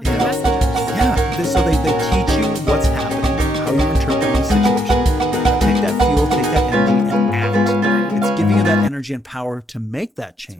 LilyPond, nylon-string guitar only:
\new Staff \with { instrumentName = "Nylon-string guitar" } { \time 4/4 \key ees \minor \tempo 4 = 108 << { <des' ges' bes'>16 <des' ges' bes'>8 <des' ges' bes'>8. <des' ges' bes'>4 <des' ges' bes'>8. <des' ges' bes'>8. | <des' g' bes'>8 r16 <des' g' bes'>8. <des' g' bes'>8. r16 <des' g' bes'>8. <des' g' bes'>8. | <ces' ges' bes'>16 <ces' ges' bes'>8 <ces' ges' bes'>8. <ces' ges' bes'>8 <ces' ges' bes'>8 <ces' ges' bes'>8. <ces' ges' bes'>8. | <aes ces' f'>16 <aes ces' f'>8 <aes ces' f'>8. <aes ces' f'>8 <aes ces' f'>16 r16 <aes ces' f'>8 r16 <aes ces' f'>8. | } \\ { ees4 bes,4 ees4 bes,4 | ees4 bes,4 ees4 bes,4 | aes4 ees4 aes4 ees4 | des4 aes,4 des4 aes,4 | } >> }